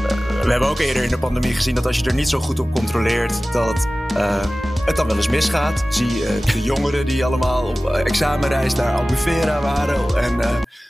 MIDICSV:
0, 0, Header, 1, 8, 480
1, 0, Start_track
1, 0, Key_signature, -4, "minor"
1, 0, Tempo, 666667
1, 1510, Time_signature, 4, 2, 24, 8
1, 7664, End_track
2, 0, Start_track
2, 0, Title_t, "Muted trumpet"
2, 0, Program_c, 0, 59
2, 0, Note_on_c, 0, 73, 104
2, 758, Note_off_c, 0, 73, 0
2, 2000, Note_on_c, 0, 68, 87
2, 2478, Note_on_c, 0, 70, 95
2, 2489, Note_off_c, 0, 68, 0
2, 3194, Note_on_c, 0, 72, 103
2, 3204, Note_off_c, 0, 70, 0
2, 3435, Note_on_c, 0, 73, 119
2, 3446, Note_off_c, 0, 72, 0
2, 3670, Note_off_c, 0, 73, 0
2, 3674, Note_on_c, 0, 73, 109
2, 4603, Note_off_c, 0, 73, 0
2, 5831, Note_on_c, 0, 67, 81
2, 6315, Note_on_c, 0, 68, 95
2, 6325, Note_off_c, 0, 67, 0
2, 7028, Note_off_c, 0, 68, 0
2, 7033, Note_on_c, 0, 72, 104
2, 7275, Note_on_c, 0, 73, 119
2, 7286, Note_off_c, 0, 72, 0
2, 7509, Note_off_c, 0, 73, 0
2, 7513, Note_on_c, 0, 73, 107
2, 7664, Note_off_c, 0, 73, 0
2, 7664, End_track
3, 0, Start_track
3, 0, Title_t, "Felt piano"
3, 0, Program_c, 1, 0
3, 5349, Note_on_c, 1, 65, 104
3, 5498, Control_c, 1, 64, 127
3, 5579, Note_off_c, 1, 65, 0
3, 5590, Note_on_c, 1, 67, 74
3, 5819, Note_off_c, 1, 67, 0
3, 5829, Note_on_c, 1, 65, 80
3, 6049, Note_off_c, 1, 65, 0
3, 6069, Note_on_c, 1, 65, 104
3, 6299, Note_off_c, 1, 65, 0
3, 6308, Note_on_c, 1, 77, 83
3, 6528, Note_off_c, 1, 77, 0
3, 6549, Note_on_c, 1, 68, 96
3, 6779, Note_off_c, 1, 68, 0
3, 6791, Note_on_c, 1, 77, 75
3, 7009, Note_off_c, 1, 77, 0
3, 7029, Note_on_c, 1, 65, 74
3, 7179, Note_off_c, 1, 65, 0
3, 7266, Note_on_c, 1, 65, 104
3, 7278, Control_c, 1, 64, 0
3, 7393, Control_c, 1, 64, 127
3, 7498, Note_off_c, 1, 65, 0
3, 7509, Note_on_c, 1, 65, 94
3, 7664, Note_off_c, 1, 65, 0
3, 7664, End_track
4, 0, Start_track
4, 0, Title_t, "Synth drone"
4, 0, Program_c, 2, 95
4, 0, Note_on_c, 2, 63, 92
4, 7664, Note_off_c, 2, 63, 0
4, 7664, End_track
5, 0, Start_track
5, 0, Title_t, "String section"
5, 0, Program_c, 3, 48
5, 5348, Note_on_c, 3, 53, 73
5, 5348, Note_on_c, 3, 56, 88
5, 5349, Note_on_c, 3, 60, 72
5, 5349, Note_on_c, 3, 63, 76
5, 7249, Note_off_c, 3, 53, 0
5, 7250, Note_off_c, 3, 56, 0
5, 7250, Note_off_c, 3, 60, 0
5, 7250, Note_off_c, 3, 63, 0
5, 7272, Note_on_c, 3, 49, 82
5, 7273, Note_on_c, 3, 48, 89
5, 7274, Note_on_c, 3, 58, 72
5, 7664, Note_off_c, 3, 48, 0
5, 7664, Note_off_c, 3, 49, 0
5, 7664, Note_off_c, 3, 58, 0
5, 7664, End_track
6, 0, Start_track
6, 0, Title_t, "Fingered electric bass"
6, 0, Program_c, 4, 33
6, 0, Note_on_c, 4, 34, 84
6, 311, Note_off_c, 4, 34, 0
6, 311, Note_on_c, 4, 29, 87
6, 770, Note_off_c, 4, 29, 0
6, 792, Note_on_c, 4, 39, 102
6, 910, Note_off_c, 4, 39, 0
6, 928, Note_on_c, 4, 29, 96
6, 1251, Note_off_c, 4, 29, 0
6, 1273, Note_on_c, 4, 34, 94
6, 1486, Note_off_c, 4, 34, 0
6, 1511, Note_on_c, 4, 39, 105
6, 2237, Note_off_c, 4, 39, 0
6, 2237, Note_on_c, 4, 34, 88
6, 3173, Note_off_c, 4, 34, 0
6, 3193, Note_on_c, 4, 37, 85
6, 3310, Note_off_c, 4, 37, 0
6, 3332, Note_on_c, 4, 37, 88
6, 4153, Note_off_c, 4, 37, 0
6, 4153, Note_on_c, 4, 32, 90
6, 4611, Note_off_c, 4, 32, 0
6, 4634, Note_on_c, 4, 32, 97
6, 4847, Note_off_c, 4, 32, 0
6, 4871, Note_on_c, 4, 37, 97
6, 5330, Note_off_c, 4, 37, 0
6, 5351, Note_on_c, 4, 29, 102
6, 6071, Note_off_c, 4, 29, 0
6, 6071, Note_on_c, 4, 36, 85
6, 7010, Note_off_c, 4, 36, 0
6, 7033, Note_on_c, 4, 39, 80
6, 7150, Note_off_c, 4, 39, 0
6, 7166, Note_on_c, 4, 34, 94
6, 7664, Note_off_c, 4, 34, 0
6, 7664, End_track
7, 0, Start_track
7, 0, Title_t, "Darbuka"
7, 5833, Note_on_c, 9, 63, 65
7, 5905, Note_off_c, 9, 63, 0
7, 6787, Note_on_c, 9, 63, 71
7, 6859, Note_off_c, 9, 63, 0
7, 7664, End_track
8, 0, Start_track
8, 0, Title_t, "Drums"
8, 71, Note_on_c, 9, 42, 86
8, 78, Note_on_c, 9, 38, 114
8, 143, Note_off_c, 9, 42, 0
8, 150, Note_off_c, 9, 38, 0
8, 215, Note_on_c, 9, 38, 52
8, 287, Note_off_c, 9, 38, 0
8, 309, Note_on_c, 9, 36, 95
8, 311, Note_on_c, 9, 42, 68
8, 381, Note_off_c, 9, 36, 0
8, 383, Note_off_c, 9, 42, 0
8, 451, Note_on_c, 9, 38, 53
8, 523, Note_off_c, 9, 38, 0
8, 550, Note_on_c, 9, 46, 82
8, 622, Note_off_c, 9, 46, 0
8, 693, Note_on_c, 9, 38, 59
8, 765, Note_off_c, 9, 38, 0
8, 790, Note_on_c, 9, 42, 65
8, 862, Note_off_c, 9, 42, 0
8, 1029, Note_on_c, 9, 42, 86
8, 1037, Note_on_c, 9, 38, 117
8, 1101, Note_off_c, 9, 42, 0
8, 1109, Note_off_c, 9, 38, 0
8, 1270, Note_on_c, 9, 42, 66
8, 1342, Note_off_c, 9, 42, 0
8, 1510, Note_on_c, 9, 36, 119
8, 1510, Note_on_c, 9, 42, 92
8, 1582, Note_off_c, 9, 36, 0
8, 1582, Note_off_c, 9, 42, 0
8, 1751, Note_on_c, 9, 42, 67
8, 1823, Note_off_c, 9, 42, 0
8, 1990, Note_on_c, 9, 42, 83
8, 1998, Note_on_c, 9, 38, 116
8, 2062, Note_off_c, 9, 42, 0
8, 2070, Note_off_c, 9, 38, 0
8, 2228, Note_on_c, 9, 42, 71
8, 2300, Note_off_c, 9, 42, 0
8, 2373, Note_on_c, 9, 38, 44
8, 2445, Note_off_c, 9, 38, 0
8, 2471, Note_on_c, 9, 42, 92
8, 2543, Note_off_c, 9, 42, 0
8, 2710, Note_on_c, 9, 36, 91
8, 2711, Note_on_c, 9, 42, 68
8, 2782, Note_off_c, 9, 36, 0
8, 2783, Note_off_c, 9, 42, 0
8, 2949, Note_on_c, 9, 42, 87
8, 2957, Note_on_c, 9, 38, 121
8, 3021, Note_off_c, 9, 42, 0
8, 3029, Note_off_c, 9, 38, 0
8, 3096, Note_on_c, 9, 38, 53
8, 3168, Note_off_c, 9, 38, 0
8, 3193, Note_on_c, 9, 42, 64
8, 3201, Note_on_c, 9, 38, 52
8, 3265, Note_off_c, 9, 42, 0
8, 3273, Note_off_c, 9, 38, 0
8, 3338, Note_on_c, 9, 38, 46
8, 3410, Note_off_c, 9, 38, 0
8, 3431, Note_on_c, 9, 36, 114
8, 3431, Note_on_c, 9, 42, 93
8, 3503, Note_off_c, 9, 36, 0
8, 3503, Note_off_c, 9, 42, 0
8, 3568, Note_on_c, 9, 42, 41
8, 3640, Note_off_c, 9, 42, 0
8, 3673, Note_on_c, 9, 42, 67
8, 3681, Note_on_c, 9, 38, 39
8, 3745, Note_off_c, 9, 42, 0
8, 3753, Note_off_c, 9, 38, 0
8, 3816, Note_on_c, 9, 38, 55
8, 3888, Note_off_c, 9, 38, 0
8, 3913, Note_on_c, 9, 42, 91
8, 3921, Note_on_c, 9, 38, 113
8, 3985, Note_off_c, 9, 42, 0
8, 3993, Note_off_c, 9, 38, 0
8, 4056, Note_on_c, 9, 38, 54
8, 4128, Note_off_c, 9, 38, 0
8, 4151, Note_on_c, 9, 36, 94
8, 4152, Note_on_c, 9, 42, 71
8, 4223, Note_off_c, 9, 36, 0
8, 4224, Note_off_c, 9, 42, 0
8, 4294, Note_on_c, 9, 38, 55
8, 4366, Note_off_c, 9, 38, 0
8, 4390, Note_on_c, 9, 46, 80
8, 4462, Note_off_c, 9, 46, 0
8, 4533, Note_on_c, 9, 38, 55
8, 4605, Note_off_c, 9, 38, 0
8, 4630, Note_on_c, 9, 42, 66
8, 4702, Note_off_c, 9, 42, 0
8, 4868, Note_on_c, 9, 42, 97
8, 4876, Note_on_c, 9, 38, 124
8, 4940, Note_off_c, 9, 42, 0
8, 4948, Note_off_c, 9, 38, 0
8, 5111, Note_on_c, 9, 42, 68
8, 5183, Note_off_c, 9, 42, 0
8, 5348, Note_on_c, 9, 42, 87
8, 5349, Note_on_c, 9, 36, 117
8, 5420, Note_off_c, 9, 42, 0
8, 5421, Note_off_c, 9, 36, 0
8, 5587, Note_on_c, 9, 42, 72
8, 5659, Note_off_c, 9, 42, 0
8, 5828, Note_on_c, 9, 42, 92
8, 5836, Note_on_c, 9, 38, 122
8, 5900, Note_off_c, 9, 42, 0
8, 5908, Note_off_c, 9, 38, 0
8, 6067, Note_on_c, 9, 42, 72
8, 6139, Note_off_c, 9, 42, 0
8, 6211, Note_on_c, 9, 38, 47
8, 6283, Note_off_c, 9, 38, 0
8, 6306, Note_on_c, 9, 42, 90
8, 6378, Note_off_c, 9, 42, 0
8, 6545, Note_on_c, 9, 42, 66
8, 6547, Note_on_c, 9, 36, 92
8, 6617, Note_off_c, 9, 42, 0
8, 6619, Note_off_c, 9, 36, 0
8, 6787, Note_on_c, 9, 42, 87
8, 6795, Note_on_c, 9, 38, 113
8, 6859, Note_off_c, 9, 42, 0
8, 6867, Note_off_c, 9, 38, 0
8, 6931, Note_on_c, 9, 38, 53
8, 7003, Note_off_c, 9, 38, 0
8, 7028, Note_on_c, 9, 42, 66
8, 7035, Note_on_c, 9, 38, 47
8, 7100, Note_off_c, 9, 42, 0
8, 7107, Note_off_c, 9, 38, 0
8, 7172, Note_on_c, 9, 38, 44
8, 7244, Note_off_c, 9, 38, 0
8, 7268, Note_on_c, 9, 36, 114
8, 7268, Note_on_c, 9, 42, 90
8, 7340, Note_off_c, 9, 36, 0
8, 7340, Note_off_c, 9, 42, 0
8, 7403, Note_on_c, 9, 42, 43
8, 7475, Note_off_c, 9, 42, 0
8, 7508, Note_on_c, 9, 42, 71
8, 7516, Note_on_c, 9, 38, 39
8, 7580, Note_off_c, 9, 42, 0
8, 7588, Note_off_c, 9, 38, 0
8, 7664, End_track
0, 0, End_of_file